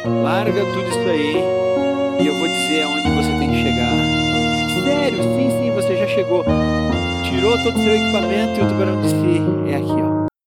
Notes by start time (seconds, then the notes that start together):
0.04 A#2 C#5
0.47 F#3 C5
0.90 A#3 A#4
1.34 F#4 C#5
1.76 C#4
2.19 F#3 F5
3.05 D#2 F#5
3.40 F#5
3.47 A#2 F5
3.91 D#3
4.33 A#3
4.76 F#3
5.18 A#2 C#5
6.47 D#2 D#5
6.89 F2 F5
7.32 C3 F5
7.75 A3 F5
8.18 F4
8.23 C5
8.61 G#2
9.03 D#3
9.47 F#3
9.89 D#4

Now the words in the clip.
Larga tudo isso aí e eu vou dizer aonde você tem que chegar. Sério, sim, sim, você já chegou. Tirou todo o seu equipamento e o tubarão disse: é aqui, ó.